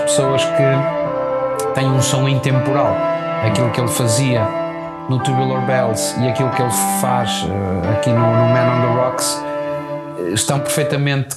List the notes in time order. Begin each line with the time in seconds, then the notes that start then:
Already playing: D3 D4 E4 A4 D5
0.15 G5
0.20 E3 E4 E5
0.73 E4
0.87 D4 D5
1.05 C3 C4 C5
1.15 C4
1.22 C4
1.29 C4
1.35 C4
1.42 C4
1.46 C5
1.50 C4 A4
1.56 C4 A4
1.69 C4 C5
1.79 E5
1.85 D3 D4 D5
2.50 D3 D5
2.55 D4
2.83 E3 E4 E5
3.35 E5
3.50 D4 D5
3.67 C4 C5
3.85 D3 D4 D5
4.34 E3 E4 E5
5.19 G3 G4 G5
5.54 G4 G5
5.70 E5
5.87 D3 D4 D5
6.20 E5
6.35 E4 E5
6.52 G3 G4 G5
6.71 D4
6.88 G4
7.04 A4
7.21 D5
7.80 D3 D5 E5
7.85 D3 D4
8.16 E3 E4 E5
8.25 E4
8.33 E4
8.40 E4
8.46 E4
8.53 E4
8.67 E4
8.82 D5 E5
9.01 C3 C5
9.16 D3 D4 D5
10.54 D3 D5
10.91 C5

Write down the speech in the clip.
pessoas que tem um som intemporal. Aquilo que ele fazia no Tubular Bells e aquilo que ele faz uh, aqui no, no Man on the Rocks uh, estão perfeitamente